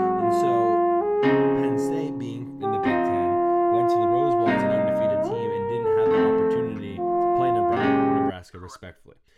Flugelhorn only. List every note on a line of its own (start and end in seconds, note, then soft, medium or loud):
0.00 0.22 F#4 medium
0.20 1.03 F4 medium
1.01 2.06 G#4 medium
2.63 2.91 G4 medium
2.90 4.51 F4 medium
4.50 5.32 D#4 medium
5.31 5.85 A#4 medium
5.84 6.65 A4 medium
6.98 7.78 F4 medium
7.76 8.30 G4 medium